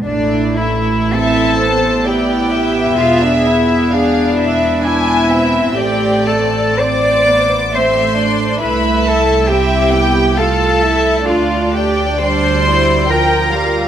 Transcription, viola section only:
\new Staff \with { instrumentName = "Viola section" } { \time 3/4 \key a \minor \tempo 4 = 65 << { e'2 e'4 | gis'4 gis'8 e'8 d'8 c'8~ | c'2 c'8 d'8 | e'4 e'4 f'8 e'8 |
d'4 d'8 e'8 f'4 | } \\ { a4 c'8 b4.~ | b2. | a4 c'8 b8 a4 | a4 c'8 b8 a4~ |
a4 g4 f8 g8 | } >> }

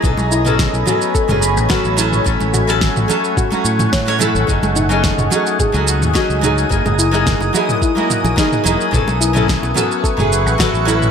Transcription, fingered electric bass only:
\new Staff \with { instrumentName = "Fingered electric bass" } { \clef bass \time 4/4 \key b \mixolydian \tempo 4 = 108 b,,16 b,,8. r16 b,,16 r8. fis,,8 a,,16 r16 a,,8 r16 | a,,16 a,,8. r16 a,,16 r4 a,4~ a,16 a,,16 | fis,,16 fis,,8. r16 fis,,16 r8. cis,8 dis,16 r16 cis,8 r16 | fis,,16 fis,,8. r16 fis,,16 r4 r16 ais,,16 r8 e,,16 r16 |
b,,16 b,,8. r16 b,,16 r8. fis,,8 a,,16 r16 a,,8 r16 | }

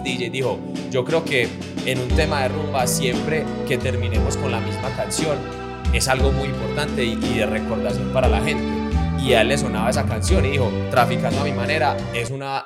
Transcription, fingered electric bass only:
\new Staff \with { instrumentName = "Fingered electric bass" } { \clef bass \time 6/8 \key g \major \tempo 4. = 59 r2. | g,,4 a,,8 b,,4 fis,,8 | g,,4 b,,4. b,,8 | c,4 d,4. c,8 |
d,4 e,8 d,4 fis,,8 | g,,4 a,,8 g,,4 b,,8 | }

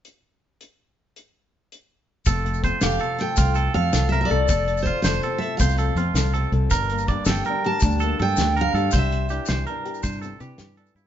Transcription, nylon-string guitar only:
\new Staff \with { instrumentName = "Nylon-string guitar" } { \time 12/8 \key f \major \tempo 4. = 108 << { r1. | c'8 a8 c'8 a'8 c'8 a'4 a8 c'8 a'8 c'8 a'8 | c'8 a4 a'8 c'8 a'8 c'8 a8 c'8 a'8 c'8 a'8 | d'8 bes8 d'8 g'8 d'8 g'8 d'8 bes8 d'8 g'8 d'8 g'8 |
d'4 d'8 g'8 d'8 g'8 d'8 c'8 d'8 g'8 d'8 f'16 r16 | } \\ { r1. | f,4 f4 c4 f,4 f4 c4 | f,4 f4 c4 f,4 f4 c4 | g,4 g4 d4 g,4 g4 d4 |
c4 e4 g,4 c4 e4 g,4 | } >> }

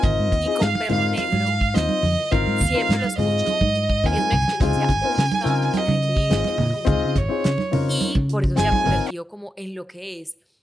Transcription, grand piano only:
\new Staff \with { instrumentName = "Grand piano" } { \time 4/4 \key des \major \tempo 4 = 105 <c' ees' f' bes'>8 r16 <c' ees' f' aes'>16 r16 <f' g'>16 <c' ees' f' bes'>8. r16 <f' bes'>16 r16 <c' ees' f' c''>8 r16 <f' bes'>16 | <c' ees' f' bes'>8 r16 <c' ees' f' bes'>16 r16 <f' aes'>16 <c' ees' f' aes'>8. r16 <f' bes'>16 r16 <c' ees' f' bes'>8 r16 <f' bes'>16 | <c' ees' f' aes'>8 r16 <c' ees' f' bes'>16 r16 <f' aes'>16 <c' ees' f' bes'>8. r16 <f' bes'>16 r16 <c' ees' f' aes'>8 r16 <f' aes'>16 | <c' ees' f' aes'>8 r16 <c' ees' f' aes'>16 r16 <f' bes'>16 <c' ees' f' bes'>8. r16 <f' aes'>16 r16 <c' ees' f' aes'>8 <c' ees' f' bes'>8 | }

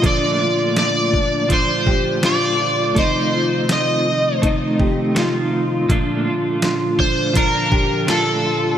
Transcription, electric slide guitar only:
\new Staff \with { instrumentName = "Electric slide guitar" } { \time 4/4 \key bes \major \tempo 4 = 82 d''4 d''4 c''4 d''4 | c''4 ees''4 r2 | r4. c''8 bes'4 a'4 | }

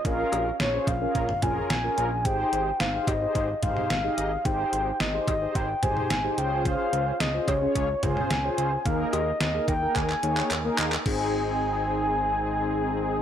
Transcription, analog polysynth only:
\new Staff \with { instrumentName = "Analog polysynth" } { \time 4/4 \key aes \major \tempo 4 = 109 <des' f' aes' bes'>8. r8 <des' f' aes' c''>16 r16 <des' f' aes' bes'>8 r16 <des' f' aes' bes'>8 r16 <des' f' aes' bes'>8 r16 | <ees' g' aes' c''>8. r8 <ees' g' aes' c''>16 r16 <ees' g' aes' c''>8 r16 <ees' g' aes' c''>8 r16 <ees' g' aes' ees''>8 r16 | <ees' g' aes' c''>8. r8 <ees' g' aes' c''>16 r16 <ees' g' aes' c''>8 r16 <ees' g' aes' c''>8 r16 <ees' g' aes' c''>16 <des' f' aes' c''>8~ | <des' f' aes' c''>4 r16 <des' f' aes' c''>16 r16 <des' f' aes' des''>8 r16 <des' f' aes' c''>8 r16 <des' f' aes' c''>8 r16 |
<bes ees' aes' bes'>8. r8 <bes ees' aes' bes'>16 r16 <bes ees' aes' bes'>8 r16 <bes ees' aes' des''>8 r16 <bes ees' aes' bes'>8 r16 | <c' ees' aes'>1 | }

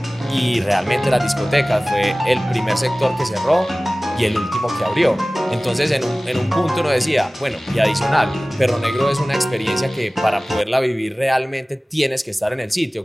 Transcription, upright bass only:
\new Staff \with { instrumentName = "Upright bass" } { \clef bass \time 4/4 \key bes \minor \tempo 4 = 181 bes,,4. f,4. des,4~ | des,4. c,4 c,8 ces,4~ | ces,4. fis,4. eis,4~ | eis,4. bes,,4. ees,4~ |
ees,4. bes,,4. aes,,4~ | aes,,4. ees,4 ees,8 des,4~ | des,4. aes,,4. c,4 | c,8 r8 c,8 r4 f,8 r8 f,8 | }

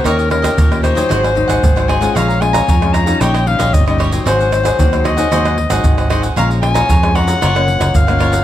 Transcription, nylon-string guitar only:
\new Staff \with { instrumentName = "Nylon-string guitar" } { \time 4/4 \key aes \mixolydian \tempo 4 = 114 << { <bes des' g'>8 <bes des' g'>8 r16 <bes des' g'>8 <ges c' ees'>8. <ges c' ees'>8 r16 <ges c' ees'>8 <aes des' f'>16~ | <aes des' f'>8 <aes des' f'>8 r16 <aes des' f'>8 <g des' ees'>8. <g des' ees'>8. <g des' ees'>8 <ges c' ees'>16~ | <ges c' ees'>8 <ges c' ees'>8. <ges c' ees'>8 <ges c' ees'>16 <ges c' ees'>8 r16 <ges c' ees'>8. <ges c' ees'>16 r16 | <f aes des'>8 <f aes des'>8 r16 <f aes des'>16 <f aes des'>8 <f bes des'>16 <f bes des'>4 <f bes des'>16 <f bes des'>8 | } \\ { ees4 bes,4 aes,4 ees4 | bes,4 f4 bes,4 bes,4 | aes,4 ees4 aes,4 ees4 | bes,4 f,4 ges,4 des4 | } >> }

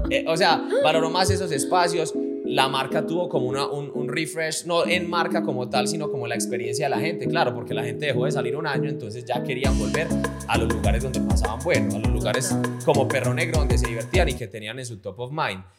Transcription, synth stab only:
\new Staff \with { instrumentName = "Synth stab" } { \time 4/4 \key cis \minor \tempo 4 = 100 <b cis' e'>8. <b cis' e'>8. <b cis' e'>8 r8 <b cis' e'>16 r8. <b cis' e'>16 r16 | <a b dis'>8. <a b dis'>8. <a b dis'>8 r8 <a b dis'>16 r4 r16 | <gis dis' e'>8. <gis dis' e'>8. <gis dis' e'>8 r8 <gis dis' e'>16 r8. <gis dis' e'>16 r16 | <dis a b dis'>8. <dis a b dis'>8. <dis a b dis'>8 r8 <dis a b dis'>16 r8. <dis a b dis'>16 r16 |
<gis cis' e'>8. <gis cis' e'>16 r8 <gis cis' e'>16 r8. <gis cis' e'>16 r8. <gis cis' e'>16 r16 | <b dis' fis'>8. <b dis' fis'>16 r8 <b dis' fis'>16 r8. <b dis' fis'>16 r8. <b dis' fis'>16 r16 | }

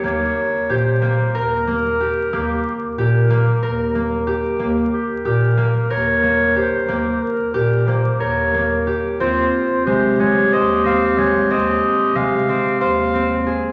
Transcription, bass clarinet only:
\new Staff \with { instrumentName = "Bass clarinet" } { \clef bass \time 7/8 \key ees \mixolydian \tempo 4 = 92 ees,8 r8 bes,4 ees,4. | ees,8 r8 bes,4 ees,4. | ees,8 r8 bes,4 ees,4. | ees,8 r8 bes,4 ees,4. |
ees,8 r8 c4 ees,4. | ees,8 r8 c4 ees,4. | }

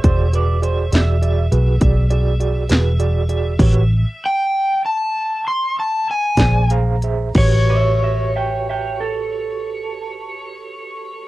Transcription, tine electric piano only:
\new Staff \with { instrumentName = "Tine electric piano" } { \time 12/8 \key a \mixolydian \tempo 4. = 64 << { r1. | r1 r4 bes''4 | r1. | } \\ { <fis' gis' d''>8 <fis' gis' b'>8 <fis' gis' d''>8 <fis' gis' d''>8 <fis' gis' d''>8 <fis' gis' b'>8 <fis' gis' d''>8 <fis' gis' d''>8 <fis' gis' d''>8 <fis' gis' b'>8 <fis' gis' d''>8 <fis' gis' d''>8 | <fis' g' b' cis''>8 r1 <aes' c'' d''>8 <aes' c'' f''>8 <aes' c'' e''>8 | <fis' g' b' cis''>1. | } >> }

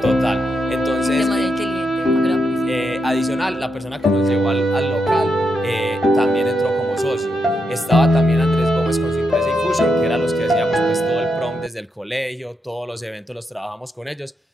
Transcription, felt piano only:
\new Staff \with { instrumentName = "Felt piano" } { \time 4/4 \key c \major \tempo 4 = 63 << { c''2.~ c''8 r8 | d''4 a''4 g''4. f''8 | e''4. d''8 e''8. f''16 gis''4 | } \\ { c,2 <c' e' g'>2 | g,2 <b d' g'>2 | e,2 <b e' gis'>2 | } >> }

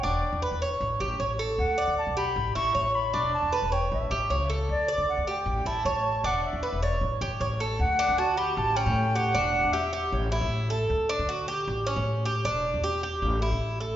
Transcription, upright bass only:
\new Staff \with { instrumentName = "Upright bass" } { \clef bass \time 4/4 \key a \mixolydian \tempo 4 = 155 e,,8 r16 e,8 e,8. a,,8 a,,8 a,,4 | d,8 r16 d8 b,,8. a,,8 a,,8 a,,4 | e,,8 r16 e,8 e,,8. a,,8 a,,8 cis,4 | d,8 r16 d8 d,8. a,,8 a,,8 a,,4 |
e,,8 r16 e,8 e,,8. a,,8 a,,8 a,,4 | d,8. d4~ d16 a,,8. a,4~ a,16 | e,,8. e,4~ e,16 a,,8. a,4~ a,16 | d,8. d4~ d16 a,,8. a,4~ a,16 |
e,,8. e,4~ e,16 a,,8. a,4~ a,16 | }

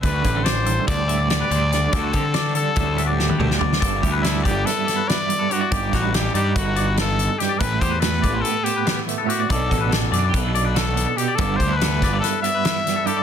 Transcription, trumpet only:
\new Staff \with { instrumentName = "Trumpet" } { \time 9/8 \key g \major \tempo 4. = 95 b'4 c''4 d''4 d''4. | a'4. a'4~ a'16 fis'16 g'4 r8 | r4 e'8 g'8 a'4 d''4 fis'8 | g'8 fis'8 g'8 g'8 fis'4 a'4 g'8 |
b'8 c''8 b'4 a'8 g'8. r8. fis'8 | a'4 r2 a'4 g'8 | a'8 c''8 b'4 a'8 e''4. a'8 | }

